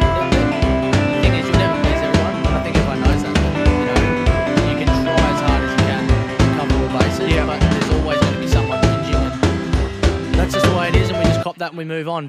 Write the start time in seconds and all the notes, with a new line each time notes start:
0.01 F1 F2 C3 E4, kick, ride
0.21 F2 C3 F4, muted upright bass stroke, ride
0.32 A1 F2 D3 F3 A3 C4 D4 F4, kick, snare, ride
0.51 F2 D3 C4 E4 F4, muted upright bass stroke, ride
0.62 C2 C3 G3, kick, ride
0.82 C3 G3, muted upright bass stroke, ride
0.92 G2 C3 E3 G3 A3 C4 D4 E4, snare, ride
1.12 C3 A3, muted upright bass stroke, ride
1.23 G2 A2 C3 G3 C4, kick, snare, ride
1.43 C3 G3, muted upright bass stroke, ride
1.52 A2 C3 E3 G3 A3 C4 E4, kick, snare, ride
1.73 C3 A3 C4 D4 E4, muted upright bass stroke, ride
1.84 C2 C3 G3 E4, kick, ride
2.03 C3 G3, muted upright bass stroke, ride
2.13 F2 C3 E3 G3 A3 C4 E4, snare, ride
2.33 C3 A3 C4 E4, muted upright bass stroke, ride
2.44 C2 G2 C3 G3, kick, snare, ride
2.64 C3 G3, muted upright bass stroke, ride
2.74 F#1 C3 E3 G3 A3 C4 E4, kick, snare, ride
2.94 C3 A3 C4 E4, muted upright bass stroke, ride
3.05 G1 G2 D3, kick, ride
3.24 G2 D3, muted upright bass stroke, ride
3.34 D2 G2 D3 E3 G3 B3 G4, snare, ride
3.54 G2 E3 B3 D4 G4, muted upright bass stroke, ride
3.65 E2 G2 A2 D3 B3, kick, ride
3.84 G2 D3, muted upright bass stroke, ride
3.96 G1 G2 E3 B3, kick, snare, ride
4.15 G2 E3, muted upright bass stroke, ride
4.26 F1 F2 C3 E4, kick, ride
4.46 F2 C3 D4, muted upright bass stroke, ride
4.55 A1 F2 D3 F3 A3 C4 F4, snare, ride
4.76 F2 D3 C4 F4, muted upright bass stroke, ride
4.87 F1 F2 C3 E4, kick, ride
5.06 F2 C3 E4, muted upright bass stroke, ride
5.17 B1 F2 D3 F3 A3 C4 F4, kick, snare, ride
5.37 F2 D3 C4 D4 F4, muted upright bass stroke, ride
5.48 C2 C3 G3 C4, kick, ride
5.67 C3 G3, muted upright bass stroke, ride
5.78 G2 C3 E3 G3 A3 C4 E4, snare, ride
5.98 C3 A3 C4 E4, muted upright bass stroke, ride
6.09 G2 A2 C3 G3, kick, snare, ride
6.28 C3 G3, muted upright bass stroke, ride
6.39 A2 C3 E3 G3 A3 C4 E4, kick, snare, ride
6.59 C3 A3 C4 E4, muted upright bass stroke, ride
6.69 C2 C3 G3, kick, ride
6.89 C3 G3, muted upright bass stroke, ride
6.99 F2 C3 E3 G3 A3 C4 E4, snare, ride
7.20 C3 A3, muted upright bass stroke, ride
7.30 C2 G2 C3 G3, kick, ride
7.50 C3 G3, muted upright bass stroke, ride
7.60 E2 C3 E3 G3 A3 C4 E4, kick, snare
7.71 snare
7.80 C3 A3 C4 E4, muted upright bass stroke, snare
7.91 C2 C3, kick, ride
8.11 D5, muted upright bass stroke, ride
8.21 G2 E3 G3 C4 E4 C5, snare, ride
8.41 C4 E4, muted upright bass stroke, ride
8.52 G2 A2 A4, kick, ride
8.71 E5, muted upright bass stroke, ride
8.82 A2 E3 G3 C4 E4, kick, snare, ride
9.02 C4 E4, muted upright bass stroke, ride
9.13 C2 C3, kick, ride
9.32 muted upright bass stroke, ride
9.43 F2 E3 G3 C4 E4, snare, ride
9.62 C4 E4, muted upright bass stroke, ride
9.73 C2 G2, kick, ride
9.93 muted upright bass stroke, ride
10.02 E2 E3 G3 C4 E4, kick, snare, ride
10.23 C4 E4, muted upright bass stroke, ride
10.33 C2 C3, kick, ride
10.53 D5, muted upright bass stroke, ride
10.63 G2 E3 G3 C4 E4 C5, snare, ride
10.83 C4 E4, muted upright bass stroke, ride
10.94 G2 A2 A4, kick, ride
11.13 E5, muted upright bass stroke, ride
11.24 A2 E3 G3 C4 E4, kick, snare, ride